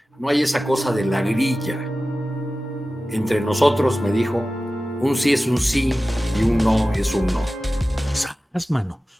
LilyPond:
<<
  \new Staff \with { instrumentName = "Analog synth pad" } { \time 4/4 \key g \minor \tempo 4 = 174 <c d' ees' bes'>1~ | <c d' ees' bes'>1 | <g, bes f' a'>1~ | <g, bes f' a'>1 |
<des' aes' c''>1~ | <des' aes' c''>1 | }
  \new Staff \with { instrumentName = "Detuned saw bass" } { \clef bass \time 4/4 \key g \minor r1 | r1 | r1 | r1 |
bes,,2~ bes,,8 ees,8 bes,,4~ | bes,,8 r16 aes,,8. r8 f,,8 des,4 r8 | }
  \new DrumStaff \with { instrumentName = "Drums" } \drummode { \time 4/4 r4 r4 r4 r4 | r4 r4 r4 r4 | r4 r4 r4 r4 | r4 r4 r4 r4 |
<hh bd>8 hh8 <hho sn>8 <hho sn>16 <hho sn>16 hh16 sn16 <hh bd sn>8 <hh sn>16 sn16 hh8 | <hh bd>8 hh8 <hh sn>8 hh8 hh16 hh16 <hh bd>16 hh16 <hh sn>16 sn16 hh8 | }
>>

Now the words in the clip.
no hay esa cosa de la grilla. Entre nosotros, me dijo, un sí es un sí y un no es un no. Sabes, mano.